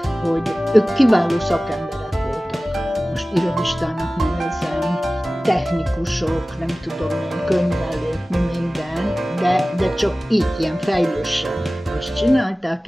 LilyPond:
<<
  \new Staff \with { instrumentName = "Flugelhorn" } { \time 5/4 \key c \mixolydian \tempo 4 = 145 g'1~ g'4 | a'4. r8 e'2. | f'1~ f'8 r8 | r1 r4 |
r1 r4 | r1 r4 | }
  \new Staff \with { instrumentName = "Grand piano" } { \time 5/4 \key c \mixolydian c''8 r8 g''4 f''8 a''8 g''8 f''8 d''4 | e''4. g''4. a''8 c'''8 r8 a''8 | c'''8 g''4 a''8 g''8 e''8 f''8 e''8 c''4 | <c bes e' c''>4 r8 <c bes e' d''>8 <c bes e' c''>8 <c bes e' c''>4 <c bes e' c''>4 r8 |
<c bes e' c''>4 r8 <c bes e' c''>8 <c bes e' c''>8 <c bes e' c''>4 <c bes e' bes'>4 r8 | <d a f' c''>4 r8 <d a f' c''>8 <d a f' c''>8 <d a f' c''>4 <d a f' c''>4 r8 | }
  \new Staff \with { instrumentName = "Grand piano" } { \time 5/4 \key c \mixolydian <g c' e'>4. <g c' e'>8 r2. | r4. <g a e'>8 r4. <g a e'>8 r4 | <f g c' e''>4. r4 <f g c' e'>8 r2 | r1 r4 |
r1 r4 | r1 r4 | }
  \new Staff \with { instrumentName = "Twelve-string acoustic guitar" } { \time 5/4 \key c \mixolydian c'4 d'8 d'8 f'8 e'8 d'8 e'4 f'8 | c'4 d'8 d'8 f'8 e'8 d'8 e'4 f'8 | c'4 d'8 d'8 f'8 e'8 d'8 e''4 f'8 | e'8 c'8 c'8 d'8 e'8 d'4 e'8 c'4 |
e'8 c'8 c'8 d'8 e'8 d'4 e'8 c'4 | f'8 d'8 d'8 e'8 f'8 e'4 f'8 d'4 | }
  \new Staff \with { instrumentName = "Upright bass" } { \clef bass \time 5/4 \key c \mixolydian a,,8 r16 a,,16 r16 a,,8 r16 g,,8 g,8. g,,8 g,,8 r16 g,,16 r16 | f,,8 r16 f,,16 r16 f,,8 r16 e,,8 d,8. e,,8 e,,8 r16 c,16 r16 | d,8 r16 d,16 r16 d,8 r16 c,8 c8. c,8 c,8 r16 b,,16 r16 | c,16 r16 c,8 r16 c8 g,4 e,8. bes,,16 r16 bes,,8 g,16 r16 |
c,16 r16 c,8 r16 c,8 a,8 r8 c8 r16 bes,,16 r16 c,8 c8 | d,16 r16 d,8 r16 d8 a,,4 f,8. c,16 r16 c,8 a,,16 r16 | }
  \new DrumStaff \with { instrumentName = "Drums" } \drummode { \time 5/4 <hh bd>8 hh8 <hh sn>8 hh8 <hh sn>8 hh8 <hh sn>8 <hh sn>8 <hh sn>8 hh8 | <hh bd>8 hh8 <hh sn>8 hh8 hh8 <hh sn>8 <hh sn>8 hh8 hh8 hh8 | <hh bd>8 hh8 <hh sn>8 <hh sn>8 hh8 hh8 <hh sn>8 hh8 <hh bd sn>8 <hh bd>8 | <bd cymr>8 cymr8 <cymr sn>8 cymr8 cymr8 cymr8 <cymr sn>8 <bd cymr sn>8 cymr8 <cymr sn>8 |
<bd cymr>8 cymr8 <cymr sn>8 cymr8 cymr8 cymr8 <cymr sn>8 <bd cymr>8 cymr8 cymr8 | <bd cymr>8 <cymr sn>8 <cymr sn>8 cymr8 cymr8 cymr8 <cymr sn>8 <bd cymr>8 cymr8 <cymr sn>8 | }
>>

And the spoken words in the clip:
hogy ők kiváló szakemberek voltak most irodistának nevezem, technikusok, nem tudom én, könyvelők, mi minden, de, de csak így, ilyen fejlősen azt csinálták,